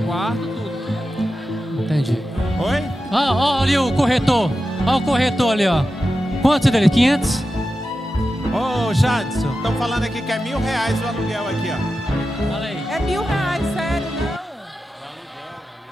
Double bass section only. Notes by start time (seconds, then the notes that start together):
2.38 F#1
2.68 F#1
3.29 F#1
3.59 F#1
3.90 F#1
4.20 F#1
4.51 F#1
4.80 F#1
5.11 F#1
5.72 F#1
6.02 F#1
6.32 F#1
6.63 F#1
6.93 F#1
7.24 A1
7.54 A1
8.16 A1
8.45 A1
8.75 A1
9.05 A1
9.35 A1
9.66 A1
9.96 A1
10.57 A1
10.87 A1
11.18 A1
11.48 A1
11.78 A1
12.08 C#2
12.39 C#2
12.99 C#2
13.29 C#2
13.59 C#2
13.89 C#2
14.20 C#2